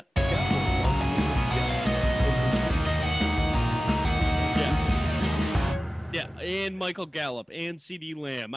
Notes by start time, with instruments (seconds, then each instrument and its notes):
0.16 picked electric bass F#1, distorted electric guitar F#2 C#3 F#3, overdriven electric guitar C#5, kick, crash
0.33 picked electric bass F#1, overdriven electric guitar F#5, crash
0.50 picked electric bass F#1, distorted electric guitar F#2 C#3 F#3, snare, crash
0.67 picked electric bass F#1, distorted electric guitar F#2 C#3 F#3, kick, crash
0.83 picked electric bass C#2, distorted electric guitar F#2 C#3 F#3, overdriven electric guitar A#5, kick, crash
1.01 overdriven electric guitar G#5, crash
1.17 picked electric bass C#2, distorted electric guitar F#2 C#3 F#3, snare, crash
1.34 picked electric bass B1, distorted electric guitar B2 F#3 B3, kick, crash
1.51 picked electric bass B1, distorted electric guitar B2 F#3 B3, overdriven electric guitar F#5, crash
1.68 overdriven electric guitar F5, crash
1.85 picked electric bass B1, distorted electric guitar B2 F#3 B3, overdriven electric guitar D#5, snare, crash
2.03 picked electric bass B1, distorted electric guitar B2 F#3 B3, kick, crash
2.19 picked electric bass B1, distorted electric guitar B2 F#3 B3, kick, crash
2.35 picked electric bass B1, crash
2.52 picked electric bass B1, distorted electric guitar B2 F#3 B3, snare, crash
2.70 picked electric bass D#2, distorted electric guitar D#3 A#3 D#4, kick, crash
2.86 picked electric bass D#2, distorted electric guitar D#3 A#3 D#4, overdriven electric guitar D#5, crash
3.03 picked electric bass D#2, overdriven electric guitar F#5, crash
3.20 picked electric bass D#2, distorted electric guitar D#3 A#3 D#4, snare, crash
3.38 picked electric bass D#2, distorted electric guitar D#3 A#3 D#4, kick, crash
3.54 picked electric bass A#2, distorted electric guitar D#3 A#3 D#4, overdriven electric guitar A#5, kick, crash
3.71 crash
3.88 picked electric bass C#2, distorted electric guitar D#3 A#3 D#4, snare, crash
4.05 picked electric bass D#2, distorted electric guitar D#3 A#3 D#4, overdriven electric guitar F#5, kick, crash
4.21 picked electric bass D#2, distorted electric guitar D#3 A#3 D#4, kick, crash
4.39 crash
4.53 picked electric bass D#2, distorted electric guitar D#3 A#3 D#4, snare, crash
4.71 picked electric bass D#2, distorted electric guitar D#3 A#3 D#4, kick, crash
4.87 picked electric bass D#2, distorted electric guitar D#3 A#3 D#4, kick, snare
5.04 picked electric bass D#2
5.21 picked electric bass D#2, distorted electric guitar D#3 A#3 D#4, snare
5.36 distorted electric guitar D#3 A#3 D#4, snare
5.54 picked electric bass F#1, distorted electric guitar F#2 C#3 F#3, kick, floor tom